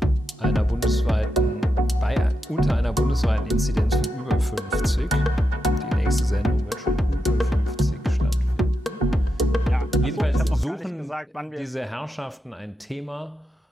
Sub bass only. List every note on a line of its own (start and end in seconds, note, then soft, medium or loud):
0.02 0.13 B1 loud
0.44 0.77 F#1 medium
0.83 1.17 B1 medium
1.36 1.47 B1 medium
1.78 2.11 B1 medium
2.16 2.27 B1 loud
2.58 2.91 F#1 medium
2.97 3.32 B1 medium
3.50 3.85 F#1 medium
3.92 4.01 B1 medium
4.31 4.41 B1 loud
4.72 5.06 F#1 medium
5.11 5.46 B1 medium
5.65 5.75 B1 medium
6.06 6.40 B1 loud
6.45 6.56 B1 loud
6.87 7.20 F#1 medium
7.25 7.60 B1 medium
7.79 7.90 B1 medium
8.21 8.54 B1 medium
8.59 8.70 B1 loud
9.01 9.34 F#1 medium
9.40 9.74 B1 medium
9.93 10.04 B1 medium
10.35 10.63 B1 medium